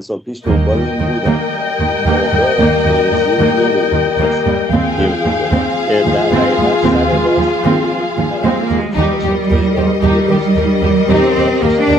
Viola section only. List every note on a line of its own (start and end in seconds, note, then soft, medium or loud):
0.47 0.72 A#3 soft
0.47 5.74 G5 soft
0.74 0.82 G3 soft
1.00 1.08 D#3 soft
1.26 1.51 A#3 soft
1.80 1.88 D#3 soft
2.07 2.31 A#3 soft
2.33 2.41 G3 soft
2.59 2.84 A#3 soft
2.86 2.94 G3 soft
3.12 3.20 D#3 soft
3.39 3.64 A#3 soft
3.93 4.01 D#3 soft
4.20 4.44 A#3 medium
4.46 4.54 G3 soft
4.72 4.97 C4 soft
4.99 5.07 G#3 soft
5.25 5.33 F3 soft
5.52 5.76 C4 soft
5.79 8.77 F4 medium
6.05 6.13 F3 soft
6.32 6.56 C4 medium
6.58 6.66 G#3 soft
6.85 7.09 C4 medium
7.12 7.20 G#3 soft
7.38 7.46 F3 soft
7.64 7.89 C4 soft
8.18 8.26 F3 soft
8.45 8.69 C4 soft
8.71 8.79 G#3 soft
8.98 9.22 G4 soft
9.25 9.33 G4 soft
9.50 9.58 G4 soft
9.77 9.85 G4 soft
10.03 10.28 G4 soft
10.30 10.38 G4 soft
10.57 10.65 G4 soft
10.84 10.92 G4 soft
11.11 11.35 G4 soft
11.37 11.45 G4 soft
11.63 11.71 G4 soft
11.89 11.97 G4 soft